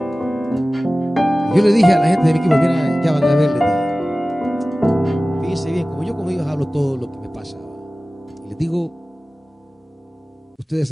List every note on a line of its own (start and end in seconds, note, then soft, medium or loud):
0.00 0.47 C3 soft
0.00 0.53 G3 soft
0.00 0.20 B3 soft
0.00 0.54 E4 soft
0.00 0.39 G4 soft
0.00 0.54 C5 medium
0.00 0.54 D5 medium
0.20 0.52 B3 soft
0.51 2.47 C3 soft
0.85 1.37 F3 soft
1.16 1.69 D4 soft
1.16 1.83 G5 medium
1.51 2.04 B4 soft
1.83 2.37 F4 soft
1.83 2.51 F5 medium
2.17 2.72 B3 soft
2.51 4.79 C3 soft
2.51 3.23 E5 medium
2.86 3.45 F3 soft
3.22 3.84 D4 soft
3.22 3.60 D5 medium
3.61 4.24 B4 soft
3.61 4.41 F5 medium
4.00 4.66 F4 soft
4.41 4.81 B3 soft
4.82 8.24 C2 soft
4.82 8.24 G2 soft
4.82 8.25 E3 soft
4.82 8.24 G3 soft
4.82 8.25 B3 soft
4.82 8.25 E4 soft
4.82 8.25 E5 soft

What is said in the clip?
Y yo le dije a la gente de mi equipo, mira, ya van a ver, les dije. Fíjense bien, como yo con ellos hablo todo lo que me pasaba. Y les digo, ustedes